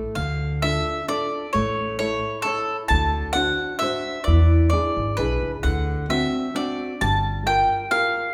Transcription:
Already playing: A3
0.15 D2 D3 F5
0.62 D4 F4 A4 E5
1.08 D4 F4 A4 D5
1.53 A1 A3 C#5
1.99 E4 A4 C#5
2.42 E4 A4 C#5
2.88 D2 D3 A5
3.33 D4 F#4 C5 F#5
3.79 D4 F#4 C5 E5
4.24 E2 E3 D5
4.70 D4 E4 G#4 D5
4.97 G#1
5.17 B1 D4 E4 G#4 B4
5.43 C#2
5.63 D2 D3 F#5
6.09 C4 D4 F#4 E5
6.55 C4 D4 F#4 D5
7.01 G1 G3 A5
7.46 F4 G4 A#4 G5
7.91 F4 G4 A#4 F5

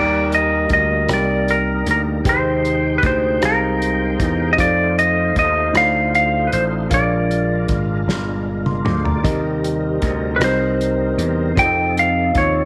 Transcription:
Already playing: D#2 G3 A#3 D#4 G4 A#4 D5 G5 A#5
0.32 D#5, closed hi-hat
0.69 D2, kick, closed hi-hat
0.73 D#5
1.08 C2 D#4 G4 A#4 D5 G5, cross-stick, closed hi-hat
1.13 D5
1.48 A#4, closed hi-hat
1.86 D2, closed hi-hat
1.91 A#4
2.24 D#2 C3 G#3 D#4 G4 G#4 B4 C5 G5, kick, closed hi-hat
2.29 C5
2.65 closed hi-hat
2.98 B4
3.03 D2 C5, kick, closed hi-hat
3.40 C2 D#4 G4 G#4 C5 F5, cross-stick, closed hi-hat
3.45 A#4
3.82 closed hi-hat
4.19 E2, kick, closed hi-hat
4.53 D#4 D#5
4.57 F2 A3 D#4 F4 G4 C5 D5 F5, kick, closed hi-hat
4.65 A4
4.99 D#5, closed hi-hat
5.36 D#2 D#5, kick, closed hi-hat
5.73 D2 D#4 F4 A4 C5 D5 F5, cross-stick, closed hi-hat
6.15 F5, closed hi-hat
6.47 B4
6.52 A1 C5, closed hi-hat
6.89 A#1 A#2 G#3 D4 F4 G#4 A#4 F5, kick, closed hi-hat
6.94 A#4 D5
7.31 closed hi-hat
7.68 G#1, kick, closed hi-hat
8.07 G1, snare
8.47 A#4
8.66 C6, mid tom
8.85 D2 C5 D6, mid tom
9.05 D5 A#5, floor tom
9.22 D#2 C3 G3 C4 D#4 G4 A#4 D#5, kick, closed hi-hat
9.64 closed hi-hat
10.02 D2, kick, closed hi-hat
10.36 C2 C4 D#4 G4 B4
10.40 A#4 C5 D#5, cross-stick, closed hi-hat
10.81 closed hi-hat
11.18 E2, closed hi-hat
11.55 F2 C3 F3 C4 D#4 F4 G#4 A4 D5 G5, kick, closed hi-hat
11.62 A4 D#5
11.97 F5, closed hi-hat
12.35 D#2 C#5, kick, closed hi-hat

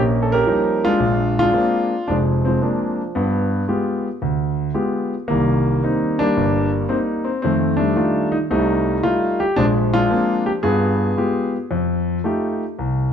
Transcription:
Already playing: A#1 A#3 C#4
0.22 A4
0.32 C#4 G4 A#4
0.46 F3 G3 C#4 D#4
0.85 G#3 D4 F4
1.00 A#1
1.39 G#3 D4 F4
1.53 G#3 A#3 C4 D4
2.08 F1 F3 G#3 D4
2.45 F3 G#3 C4
2.62 G#3 A#3 C4 D4
3.15 G2 B3
3.68 G#3 B3 F4 G4
4.22 D2
4.74 G#3 B3 F4 G4
5.28 C2 D#3 G3 A#3
5.84 A#3 C4 D#4
6.19 G3 A#3 D4
6.37 G1
6.89 A#3 C4 D#4
7.25 C4
7.42 F2 D#3 A3 C4
7.77 G3 A3 D4
7.96 G3 A3 D#4 F4
8.32 D#4
8.51 C2 C3 G3 A3 D#4
9.03 G3 A3 D#4 F4
9.40 G4
9.56 A#1 F3 G#3 D4
9.94 G#3 D4 F4
10.10 G#3 A#3 C4 D4
10.46 G4
10.63 G2 B3 F4 G#4
11.17 G#3 B3 F4 G4
11.71 F2
12.24 A3 D#4 F4 G4
12.79 C2

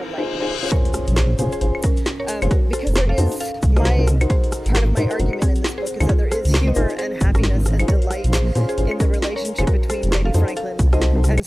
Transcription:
Already playing: reverse cymbal
0.18 D#4 F4 G#4 C5
0.40 D#4 F4 G#4 C5
0.63 C#4 F4 G#4 C5
0.71 C#4 F4 G#4 A#4 C5 C#5, kick, closed hi-hat, impact, shaker
0.85 open hi-hat
0.94 cross-stick, open hi-hat, shaker
1.07 A#1, closed hi-hat, shaker
1.16 G#4 C5, snare, closed hi-hat, shaker
1.39 A#2 C#4 F4 G#4 C5, open hi-hat, shaker
1.52 G#4 C5, closed hi-hat, shaker
1.61 G#1 C#4 F4 G#4 C5, closed hi-hat, shaker
1.75 claves
1.83 C#4 A#4, kick, open hi-hat, shaker
1.97 closed hi-hat, shaker
2.06 snare, closed hi-hat, shaker
2.20 A#4 C#5
2.28 open hi-hat, shaker
2.42 F1 C#4 F4 G#4 C5, closed hi-hat, claves, shaker
2.51 D#4 F#4 A#4, kick, closed hi-hat, shaker
2.73 A4 C5, cross-stick, open hi-hat, shaker
2.87 F1, closed hi-hat, shaker
2.96 snare, closed hi-hat, shaker
3.09 A4 F5
3.15 F2 D#4 F#4 A4 C5 F#5, open hi-hat, shaker
3.31 closed hi-hat, shaker
3.40 A4 F5, closed hi-hat, shaker
3.62 C2, kick, open hi-hat, shaker
3.76 D#4 F#4 A4 C5 D#5, cross-stick, closed hi-hat, shaker
3.84 snare, closed hi-hat, shaker
3.99 D#4 F#4 A4 C5
4.07 cross-stick, open hi-hat, shaker
4.21 D#4 F#4 A#4 C5, closed hi-hat, claves, shaker
4.30 C4 G#4 C5, kick, closed hi-hat, shaker
4.44 open hi-hat
4.52 cross-stick, open hi-hat, shaker
4.66 G#1, closed hi-hat, shaker
4.73 F#4 A#4, snare, closed hi-hat, shaker
4.96 G#2 D#4 F#4 A#4 C5, open hi-hat, shaker
5.11 F#4 A#4, closed hi-hat, shaker
5.19 F#1 D#4 F#4 A#4 C5, closed hi-hat, shaker
5.33 claves
5.42 C4 G#4, kick, open hi-hat, shaker
5.55 closed hi-hat, shaker
5.64 snare, closed hi-hat, shaker
5.78 G#4 C5
5.86 D#4, open hi-hat, shaker
6.00 C#2 D#4 F4 G#4 C5, closed hi-hat, claves, shaker
6.08 F4 G#4, kick, closed hi-hat, shaker
6.18 C5
6.31 G#4 C5, cross-stick, open hi-hat, shaker
6.40 F5
6.45 C#2, closed hi-hat, shaker
6.53 snare, closed hi-hat, shaker
6.68 C5 D#5
6.75 G#1 D#4 F4 G#4 C5, open hi-hat, shaker
6.89 closed hi-hat, shaker
6.99 G#4 C5, closed hi-hat, shaker
7.20 G#1, kick, open hi-hat, shaker
7.35 C#4 A#4, cross-stick, closed hi-hat, shaker
7.44 snare, closed hi-hat, shaker
7.66 cross-stick, open hi-hat, shaker
7.79 D#4 F4 G#4 C5, closed hi-hat, claves, shaker
7.88 C#4 A#4 C#5, kick, closed hi-hat, shaker
7.96 A#4
8.02 open hi-hat
8.11 cross-stick, open hi-hat, shaker
8.24 A#1, closed hi-hat, shaker
8.33 G#4 C5, snare, closed hi-hat, shaker
8.55 A#2 C#4 F4 G#4 C5, open hi-hat, shaker
8.69 G#4 C5, closed hi-hat, shaker
8.78 G#1 C#4 F4 G#4 C5, closed hi-hat, shaker
8.91 claves
9.00 C#4 A#4, kick, open hi-hat, shaker
9.13 closed hi-hat, shaker
9.22 snare, closed hi-hat, shaker
9.36 A#4 C#5
9.45 open hi-hat, shaker
9.58 F1 C#4 F4 G#4 C5, closed hi-hat, claves, shaker
9.67 D#4 F#4 A#4, kick, closed hi-hat, shaker
9.90 A4 C5, cross-stick, open hi-hat, shaker
10.03 F1, closed hi-hat, shaker
10.12 snare, closed hi-hat, shaker
10.25 A4 F5
10.34 F2 D#4 F#4 A4 C5, open hi-hat, shaker
10.48 F#5, closed hi-hat, shaker
10.56 A4 F5, closed hi-hat, shaker
10.79 C2, kick, open hi-hat, shaker
10.93 D#4 F#4 A4 C5 D#5, cross-stick, closed hi-hat, shaker
11.01 snare, closed hi-hat, shaker
11.15 D#4 F#4 A4 C5
11.24 cross-stick, open hi-hat, shaker

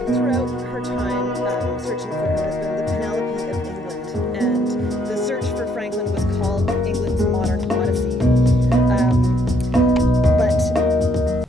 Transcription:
Already playing: F#3 C#4 F#4 G#4 A#4
0.06 B2 D#3, shaker
0.32 B3, mid tom, shaker
0.47 shaker
0.59 shaker
0.83 D#4, shaker
0.88 B4
0.98 mid tom, shaker
1.09 B4, shaker
1.34 D#4, shaker
1.49 shaker
1.60 mid tom, shaker
1.85 B4, shaker
2.00 shaker
2.10 D#3, shaker
2.25 mid tom
2.30 A#3
2.36 D#4, shaker
2.51 shaker
2.62 shaker
2.87 F#4, mid tom, shaker
2.91 A#4
3.02 shaker
3.12 A#4, shaker
3.37 F#4, shaker
3.52 mid tom, shaker
3.64 shaker
3.88 A#4, shaker
4.04 shaker
4.14 G#2, mid tom, shaker
4.39 G#3 B3, shaker
4.55 shaker
4.66 shaker
4.79 B4, mid tom
4.90 D#4, shaker
5.05 shaker
5.15 G#4, shaker
5.41 D#4, mid tom, shaker
5.56 shaker
5.67 shaker
5.92 G#4, shaker
6.06 mid tom, shaker
6.17 F#1 F#3, kick, shaker
6.32 shaker
6.42 kick, shaker
6.57 mid tom, shaker
6.68 C#4 F#4 A#4, snare, shaker
6.84 shaker
6.93 C#4, shaker
7.07 kick, shaker
7.19 G#3, mid tom, shaker
7.34 shaker
7.44 kick, shaker
7.59 F#1, shaker
7.70 C#4 F#4 A#4, snare, shaker
7.84 mid tom, shaker
7.95 C#2 F#4, shaker
8.11 shaker
8.20 B1 B2, kick, shaker
8.36 shaker
8.46 kick, mid tom, shaker
8.62 shaker
8.72 B3 D#4 B4, snare, shaker
8.87 shaker
8.97 B1 B3, shaker
9.11 kick, mid tom, shaker
9.23 F#3, shaker
9.38 shaker
9.47 kick, shaker
9.63 shaker
9.74 B3 D#4 B4, snare, mid tom, shaker
9.89 shaker
9.98 B1 D#4, kick, shaker
10.14 shaker
10.23 D#2 D#3, kick, shaker
10.39 mid tom, shaker
10.41 mid tom
10.46 kick, mid tom
10.50 mid tom, shaker
10.55 mid tom
10.58 mid tom
10.65 shaker
10.75 D#4 F#4 A#4, snare, shaker
10.90 shaker
11.00 D#4, mid tom, shaker
11.14 kick, shaker
11.26 F#3, shaker

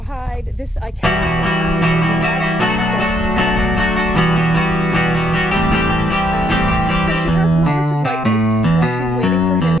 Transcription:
1.03 E2 B2 E3 G3 E4 F#4
1.22 E3 G3 E4 F#4
1.43 E3 G3 E4 F#4
1.81 E2 B2 E3 G3 E4 F#4
2.01 E3 G3 E4 F#4
2.21 E3 G3 E4 F#4
2.40 E3 G3 E4 F#4
2.60 B2 F#3 A3 D4 F#4
2.78 A3 D4 F#4
2.98 F#3 A3 D4 F#4
3.36 B2 F#3 A3 D4 F#4
3.56 A3 D4 F#4
3.76 F#3 A3 D4 F#4
3.96 A3 D4 F#4
4.15 E2 B2 E3 G3 B3 F#4
4.36 E3 G3 B3 F#4
4.54 E3 G3 B3 F#4
4.93 E2 B2 E3 G3 B3 F#4
5.14 E3 G3 B3 F#4
5.32 E3 G3 B3 F#4
5.51 A2 E3 G3 C4 G4
5.71 A2 E3 G3 C4 G4
5.90 G3 C4 G4
6.10 E3 G3 C4 G4
6.49 A2 E3 G3 C4 G4
6.68 G3 C4 G4
6.88 E3 G3 C4 G4
7.08 G3 C4 G4
7.28 E2
7.66 D3
8.05 C3
8.25 A2
8.64 E2
8.82 B2
9.23 F#2
9.62 E2

